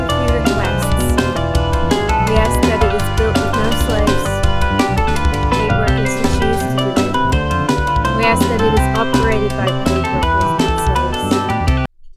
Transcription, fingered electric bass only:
0.09 E1
0.37 D2
0.55 E1
0.73 B1
1.01 E1
1.19 E1
1.36 E1
1.55 E1
1.83 E2
2.00 G#1
2.19 B1
2.46 E1
2.63 E2
2.82 G1
3.00 G1
3.27 F1
3.44 G1
3.63 D2
3.90 G1
4.08 G1
4.26 G1
4.44 G1
4.71 G2
4.89 B1
5.08 D2
5.34 G1
5.53 A1
5.71 B1
5.89 C2
6.25 E2
6.70 C3
6.97 G2
7.25 A1
7.33 D2
7.51 F2
7.60 D3
7.69 D3
7.96 A1
8.05 C2
8.32 F2
8.59 G2
8.68 D2
8.78 C2
9.13 C2
9.59 C3
9.86 E2
10.13 D2
10.23 E2
10.40 G2
10.50 E3
10.58 E3
10.87 B1
10.95 D2
11.23 G2
11.50 A2
11.60 E2
11.68 C2

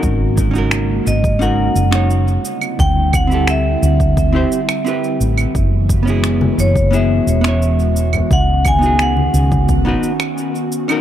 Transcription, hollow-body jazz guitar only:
Already playing: C#4 D#4 F#4 A#4
0.51 C#4 D#4
0.56 F#4 A#4
1.39 C#4 D#4 F#4 A#4
1.91 C#4 D#4 F#4 C#5
3.27 C4 E4
3.32 G4 A4
4.33 C4 E4 G4 C5
4.85 C4 E4 G4 B4
6.03 B3 C#4
6.08 E4 G#4
6.91 B3 C#4 E4 G#4
7.41 B3 C#4
7.46 E4 C#5
8.79 B3 D#4
8.84 F#4 G#4
9.85 B3 D#4 F#4 B4
10.88 C#4 D#4 F#4 A#4

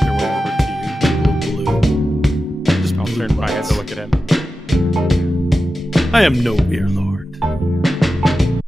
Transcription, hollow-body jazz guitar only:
0.21 G3 C#4 E4 A4
1.67 G3 C#4 F4 A#4
3.49 F#3 C4 D#4 A4
4.96 G3 C4 D#4 A4
7.42 G3 C4 D#4 A4
8.23 G3 C4 D#4 A4

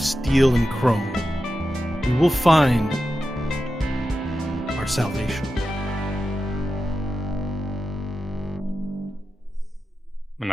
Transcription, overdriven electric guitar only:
Already playing: D3 A3 C4 F#4
0.26 E3 G3 B3 E4
2.03 D3 A3 C4 F#4
3.80 C3 E3 G3 C4 E4
5.55 G2 D3 G3 B3 D4

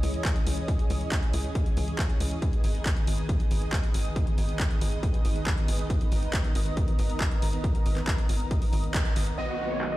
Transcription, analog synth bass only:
0.03 C#2
0.46 C#2
0.90 C#2
1.33 C#2
1.77 C#2
2.20 C#2
2.64 G#1
3.07 G#1
3.51 G#1
3.94 G#1
4.38 G#1
4.81 G#1
5.25 G#1
5.68 G#1
6.12 G#1
6.55 G#1
6.99 G#1
7.42 G#1
7.86 G#1
8.29 G#1
8.73 G#1
9.16 G#1
9.38 B1

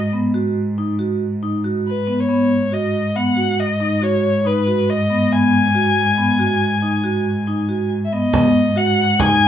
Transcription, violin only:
1.88 B4
2.20 C#5
2.73 D#5
3.16 F#5
3.60 D#5
4.04 C#5
4.47 B4
4.90 D#5
5.33 G#5
8.05 E5
8.13 D#5
8.77 F#5
9.20 G#5

